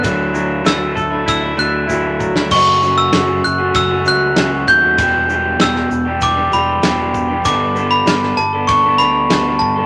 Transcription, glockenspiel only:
\new Staff \with { instrumentName = "Glockenspiel" } { \time 4/4 \key fis \phrygian \tempo 4 = 97 fis'''4 e'''4 e'''8 fis'''4 r8 | cis'''8. e'''8. fis'''8 e'''8 fis'''4 g'''8~ | g'''4 e'''4 d'''8 b''4 r8 | d'''8. b''8. a''8 cis'''8 b''4 a''8 | }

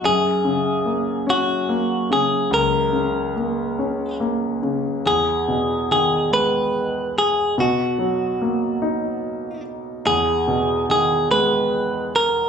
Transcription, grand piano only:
\new Staff \with { instrumentName = "Grand piano" } { \clef bass \time 6/8 \key e \lydian \tempo 4. = 48 fis,8 cis8 ais8 cis'8 ais8 cis8 | cis,8 cis8 ais8 cis'8 ais8 cis8 | e,8 b,8 dis8 gis4. | b,8 fis8 ais8 dis'4. |
e,8 b,8 dis8 gis4. | }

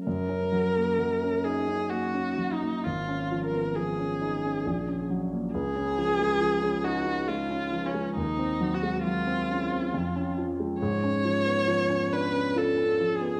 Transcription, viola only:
\new Staff \with { instrumentName = "Viola" } { \time 3/4 \key fis \major \tempo 4 = 68 ais'4. gis'8 \tuplet 3/2 { fis'4 dis'8 } | \tuplet 3/2 { eis'4 ais'8 } gis'4. r8 | gis'4. fis'8 \tuplet 3/2 { eis'4 cis'8 } | \tuplet 3/2 { dis'4 fis'8 } eis'4. r8 |
\key cis \phrygian cis''4. b'8 \tuplet 3/2 { a'4 gis'8 } | }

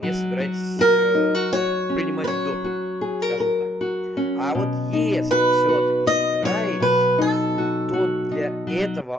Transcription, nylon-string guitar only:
\new Staff \with { instrumentName = "Nylon-string guitar" } { \time 3/4 \key b \mixolydian \tempo 4 = 80 << { r8 fis'8 fis'8 dis'16 fis'16 fis'4 | r8 fis'8 gis'16 ais'16 ais'8 fis'4 | r8 dis'8 fis'8 fis'8 dis'4 | r8 dis'8 fis'8 fis'8 dis'4 | } \\ { fis2~ fis8 cis'8 | fis2~ fis8 cis'8 | b,2~ b,8 fis8 | b,2~ b,8 fis8 | } >> }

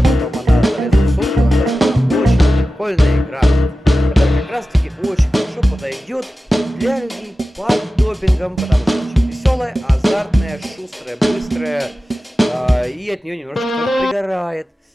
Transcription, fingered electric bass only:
\new Staff \with { instrumentName = "Fingered electric bass" } { \clef bass \time 4/4 \key c \mixolydian \tempo 4 = 102 c,16 r8 bes,,16 r8 c,8 r16 c,8 r8 c16 r16 b,,16 | c,8 r8 c,8 r16 c,8 r16 c,8 c,8 r8 | r1 | r1 |
r1 | r1 | }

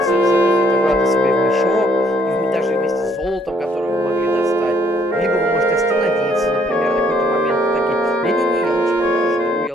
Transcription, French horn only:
\new Staff \with { instrumentName = "French horn" } { \time 4/4 \key f \minor \tempo 4 = 74 g2.~ g8 r8 | r8 aes4 aes4 aes4 aes8 | bes8 bes4 bes4 bes4 bes8 | }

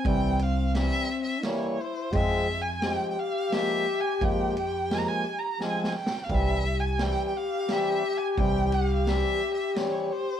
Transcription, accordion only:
\new Staff \with { instrumentName = "Accordion" } { \clef bass \time 3/4 \tempo 4 = 86 <e g c'>8 r8 <e g c'>8 r8 <e g bes>8 r8 | <f aes c'>8 r8 <f aes c'>8 r8 <f aes bes>8 r8 | <f aes bes>8 r8 <f aes bes>8 r8 <f aes c'>8 r8 | <e g c'>8 r8 <e g c'>8 r8 <e g c'>8 r8 |
<e g c'>8 r8 <e g c'>8 r8 <e g c'>8 r8 | }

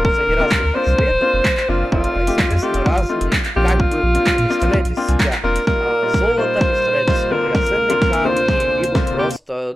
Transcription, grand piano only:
\new Staff \with { instrumentName = "Grand piano" } { \time 4/4 \key bes \mixolydian \tempo 4 = 128 << { r1 | r1 | r2 r8 g''16 aes''16 r4 | r1 |
r1 | } \\ { <bes c' d' f'>8 r16 <bes c' d' f'>8 r16 <bes c' d' f'>8 r8 <bes c' d' f'>8 r8 <bes c' d' f'>16 r16 | <a c' ees' f'>8 r16 <a c' ees' g'>8 r16 <a c' ees' f'>8 r8 <a c' ees' f'>8 r8 <bes c' d' f'>8~ | <bes c' d' f'>8 r16 <bes c' d' f'>8 r16 <bes c' d' f'>8 r8 <bes c' d' f'>8 r8 <bes c' d' f'>16 r16 | <g bes ees' f'>8 r16 <g bes ees' f'>8 r16 <g bes ees' f'>16 r16 <g bes ees' f'>8 r8 <g bes ees' f'>8 <d bes c' d' f'>8~ |
<d bes c' d' f'>8 r16 <d bes c' d' f'>8 r16 <d bes c' d' f'>16 r16 <d bes c' d' aes'>8 r8 <d bes c' d' f'>8 r8 | } >> }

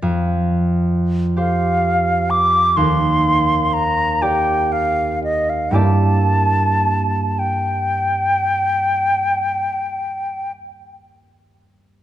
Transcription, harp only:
\new Staff \with { instrumentName = "Harp" } { \time 12/8 \key g \minor \tempo 4. = 39 f,4. <g' c''>4. ees,4. <g' d''>4. | <g, bes e' g' d''>1. | }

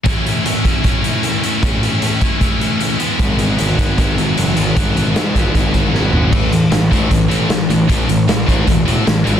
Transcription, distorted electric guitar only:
\new Staff \with { instrumentName = "Distorted electric guitar" } { \clef bass \time 4/4 \key a \major \tempo 4 = 153 <a, e a cis' e'>4 <e a cis' e'>8 <a cis' e'>8 <a, e a cis' e'>8 <a cis' e'>4 <a cis' e'>8 | <a, e a cis'>4 <e a cis' e'>8 <a cis' e'>8 <a, e a cis' e'>8 <a cis' e'>4 <gis, e gis b e'>8 | <gis, e gis b e'>4 <e gis b e'>8 <gis b e'>8 <gis, e gis b e'>8 <gis b e'>4 <gis b e'>8 | <gis, e gis b e'>4 <e gis b e'>8 <gis b e'>8 <gis, e gis b e'>8 <gis b e'>4 <gis b e'>8 |
<a, e a>8 <a, e>8 <a, e>8 <a, e a>8 <a, e>8 <a, e a>8 <a, e>8 <a, e>8 | <a, e a>8 <a, e>8 <a, e>8 <a, e a>8 <a, e>8 <a, e a>8 <a, e>8 <gis, e gis>8 | }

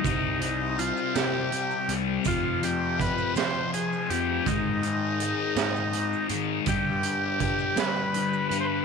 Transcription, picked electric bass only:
\new Staff \with { instrumentName = "Picked electric bass" } { \clef bass \time 6/8 \tempo 4. = 54 c,4. c4 c,8 | f,4. f4 f,8 | aes,4. aes,4 aes,8 | g,4. g4 g,8 | }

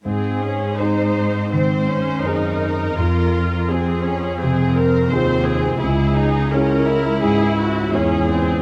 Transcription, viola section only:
\new Staff \with { instrumentName = "Viola section" } { \time 4/4 \key aes \mixolydian \tempo 4 = 84 << { aes'4 c''4 c''4 bes'4~ | bes'4 aes'4 aes'8 bes'8 c''8 aes'8 | aes'4 bes'4 aes'8 ges'8 aes'4 | } \\ { c'8 des'8 ees'4 c'8 des'8 ees'4 | f'4 c'8 des'8 c'4 c'4 | fes'8 ees'8 des'8 fes'4. des'8 c'8 | } >> }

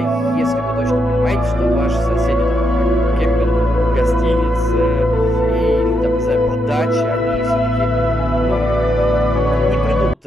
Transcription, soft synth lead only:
\new Staff \with { instrumentName = "Soft synth lead" } { \time 4/4 \key cis \phrygian \tempo 4 = 71 cis''4 b'8 d''8 cis''2 | b'2 a'4 b'4 | e''2 d''4 cis''4 | }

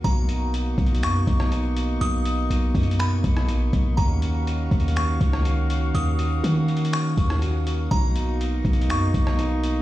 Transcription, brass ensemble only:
\new Staff \with { instrumentName = "Brass ensemble" } { \time 4/4 \key ces \lydian \tempo 4 = 122 << { <b, dis'>1~ | <b, dis'>1 | <ees des' ges' f''>1~ | <ees des' ges' f''>1 |
<b, ais dis'>1 | } \\ { bes1~ | bes1~ | bes1~ | bes1 |
r1 | } >> }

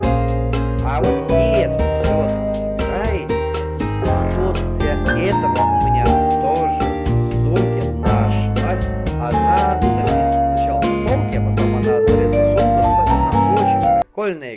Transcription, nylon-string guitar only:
\new Staff \with { instrumentName = "Nylon-string guitar" } { \time 4/4 \key aes \major \tempo 4 = 120 << { <des' aes' c''>4 <des' aes' c''>8 r8 <des' g' b'>8 <des' g' b'>4 <c' g' bes'>8~ | <c' g' bes'>4. <c' g' bes'>4 <c' g' bes'>4 <c' ees' aes'>8~ | <c' ees' aes'>4. <aes d' g'>4 <aes d'>4. | <bes d' g'>4. <bes d' g'>4. <bes d' g'>8 r8 |
<ges a c'>8 r8 <ges a c'>4 r8 <ges a c'>4 <aes bes f'>8~ | <aes bes f'>4. <aes bes f'>4. <aes bes f'>8 r8 | <f bes d'>4 <f bes d'>8 r8 <e bes des'>8 <e bes des'>4. | } \\ { bes2 ees2 | aes2 ees2 | f2 bes,2 | ees2 bes,2 |
aes,2 ees2 | des2 aes,2 | g,2 c2 | } >> }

